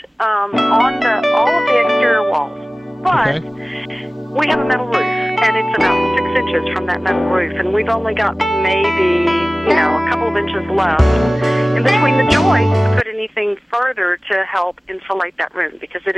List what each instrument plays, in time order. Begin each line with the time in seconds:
0.52 grand piano B2 D4 F#4 A4 C#6, clean electric guitar B2 A3 D4 F#4, tonewheel organ B2 A3 D4 F#4
0.58 clean electric guitar E5
0.80 clean electric guitar F#5
1.02 clean electric guitar E5
1.23 clean electric guitar D5
1.47 clean electric guitar B4
1.67 clean electric guitar D5
1.84 clean electric guitar B2 A3 D4 F#4
1.89 clean electric guitar D5
4.48 clean electric guitar B2 A3 D4 F#4
4.94 clean electric guitar F#4
5.37 clean electric guitar A4
5.77 tonewheel organ E2 G3 B3 D4, grand piano E3 D4 F#4 G4 B4, clean electric guitar E3 B3 D4 G4
5.81 clean electric guitar B4
7.08 clean electric guitar E3 B3 D4 G4
8.41 clean electric guitar A4
8.84 clean electric guitar E4
9.27 clean electric guitar E4
9.67 clean electric guitar E3 B3 D4 E4 G4
10.98 clean electric guitar B2 F#3 A3 D4, upright bass B2, tonewheel organ A3 B3 D4 F#4, grand piano D4 F#4 A4 C#5, kick, ride
11.41 grand piano D4 F#4 A4 C#5, ride
11.84 grand piano D4 F#4 A4 C#5, ride
11.88 clean electric guitar A4
12.27 upright bass G2, clean electric guitar F#3 A3 D4, grand piano D4 F#4 A4 E5, ride
12.31 clean electric guitar B2, snare
12.71 grand piano D4 F#4 A4 E5, ride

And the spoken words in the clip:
um, on the all of the exterior walls. But Okay. we have a metal roof, and it's about six inches from that metal roof, and we've only got maybe you know a couple of inches left in between the joists to put anything further to help insulate that room because it